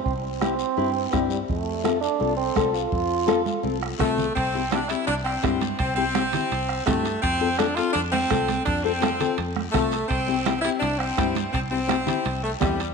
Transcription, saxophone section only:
X:1
M:4/4
L:1/16
Q:1/4=167
K:Cmix
V:1 name="Saxophone section"
z16 | z16 | z12 A,4 | C4 D2 E2 D2 C6 |
C2 C8- C2 A,4 | C4 D2 F2 D2 C6 | D2 C6- C z3 A,4 | C6 E2 D2 C6 |
C2 C8 A,2 G,4 |]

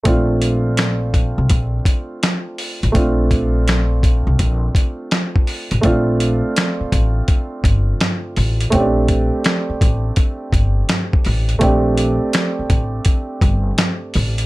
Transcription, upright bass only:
X:1
M:4/4
L:1/16
Q:"Swing 16ths" 1/4=83
K:Bb
V:1 name="Upright bass" clef=bass
B,,,6- B,,, C,, B,,,2 z4 z A,,, | B,,,6- B,,, C,, B,,,2 z4 z A,,, | B,,,4 z2 A,,,2 z2 G,,,2 z2 A,,,2 | B,,,4 z2 A,,,2 z2 G,,,2 z2 A,,,2 |
B,,,4 z2 A,,,2 z2 G,,,2 z2 A,,,2 |]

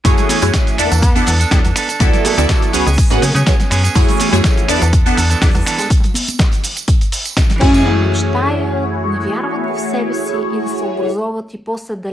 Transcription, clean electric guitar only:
X:1
M:4/4
L:1/16
Q:"Swing 16ths" 1/4=123
K:F#m
V:1 name="Clean electric guitar"
[E,A,CG]2 [E,A,CG]2 [E,A,CG]2 [B,DA] [DA]2 [DA] [B,DA] [B,DA]3 [B,DA] [DA] | [F,B,EA]2 [F,B,EA]2 [F,B,EA]2 [F,B,CG] [B,CG]2 [B,CG] [F,B,CG] [F,B,CG]3 [F,B,CG] [B,CG] | [E,A,CG]2 [E,A,CG]2 [E,A,CG]2 [E,B,DA] [B,DA]2 [B,DA] [E,B,DA] [E,B,DA]3 [E,B,DA] [B,DA] | z12 z2 [E,A,CG]2- |
[E,A,CG]16- | [E,A,CG]16 |]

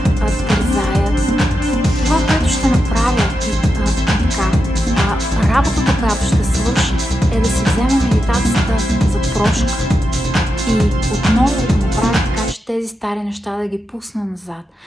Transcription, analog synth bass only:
X:1
M:4/4
L:1/16
Q:1/4=134
K:Am
V:1 name="Analog synth bass" clef=bass
z G,,, G,,, G,,, z D,, z G,,, z G,,, G,,, G,,, z G,, z G,,, | z A,,, A,,, A,,, z E,, z A,,, z A,,, A,,, A,,, z A,,, z A,,, | z A,,, A,,, A,,, z E,, z A,,, z A,,, A,,, A,,, z A,,, z A,,, | z C,, C,, C,, z G,,, z C,, z C,, C,, C,, z C,, z C,, |
z C,, C,, C,, z G,,, z C,, z G,,, C,, C,, z C,, z C,, | z F,,, F,,, F,,, z C,, z F,,, z F,,, F,,, F,,, z F,,, z F,,, | z F,,, F,,, F,,, z C,, z F,,, z F,,, F,,, F,,, z F,,, z F,,, |]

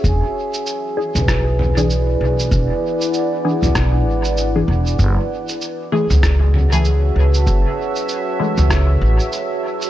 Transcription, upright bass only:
X:1
M:4/4
L:1/16
Q:"Swing 16ths" 1/4=97
K:F#m
V:1 name="Upright bass" clef=bass
E,,, z6 B,,,6- B,,, B,,,2 | E,,, z6 B,,, B,,,2 G,,,4 E,,,2 | F,,, z6 C,,6- C,, C,,2 | F,,, z6 C,,3 A,,, z4 z |]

